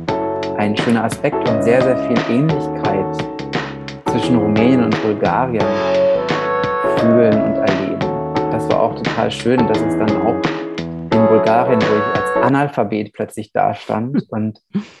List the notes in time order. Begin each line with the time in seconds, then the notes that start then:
0.08 F#1 F#3 C#4 E4 A4, kick, closed hi-hat
0.43 closed hi-hat
0.63 G#1
0.77 snare, closed hi-hat
1.12 kick, closed hi-hat
1.32 F#1 F#3 C#4 E4 A4
1.46 C#2 C#3 C#4 E4 D#5, kick, closed hi-hat
1.80 C#2 C#3 C#4 E4 D#5, kick, closed hi-hat
2.16 snare, closed hi-hat
2.49 D#2 D#3 C#4 F#4 A4, kick, closed hi-hat
2.83 D#3 C#4 F#4 A4, kick, closed hi-hat
3.19 kick, closed hi-hat
3.39 C#2, closed hi-hat
3.53 snare, closed hi-hat
3.88 closed hi-hat
4.06 D#2 D#3 C#4 F#4 A4, kick
4.22 E2 E3 C#4 D#4 G#4, closed hi-hat
4.56 F#2 E3 C#4 D#4 G#4, kick, closed hi-hat
4.92 snare, closed hi-hat
5.25 E2, kick, closed hi-hat
5.60 F#1 F#3 C#4 E4 G#4 A4 C#5, kick, closed hi-hat, crash
5.95 closed hi-hat
6.14 G#1 E4 F#4 A4 B4
6.29 F#4 A4 C#5, snare, closed hi-hat
6.64 kick, closed hi-hat
6.84 F#1 F#3 C#4 E4 A4
6.97 C#2 C#3 C#4 E4 D#5, kick, closed hi-hat
7.32 C#2 C#3 C#4 E4 E5, kick, closed hi-hat
7.67 snare, closed hi-hat
8.01 D#2 D#3 C#4 F#4 A4, kick, closed hi-hat
8.34 D#3 C#4 F#4 A4, kick, closed hi-hat
8.71 kick, closed hi-hat
8.90 C#2
9.05 snare, closed hi-hat
9.40 closed hi-hat
9.57 D#2 D#3 C#4 F#4 A4, kick
9.74 E2 E3 C#4 D#4 G#4, closed hi-hat
10.08 F#2 E3 C#4 D#4 G#4, kick, closed hi-hat
10.43 snare, closed hi-hat
10.78 E2, closed hi-hat
11.11 F#3 C#4 E4 G#4 A4 C#5, kick, closed hi-hat
11.47 closed hi-hat
11.66 E4 F#4 A4 B4
11.81 F#4 A4 C#5, snare, closed hi-hat
12.15 kick, closed hi-hat
12.35 F#3 C#4 E4 A4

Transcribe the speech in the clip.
ein schöner Aspekt und sehr, sehr viel Ähnlichkeit zwischen Rumänien und Bulgarien fühlen und erleben. Das war auch total schön, dass es dann auch in Bulgarien, wo ich als Analphabet plötzlich dastand und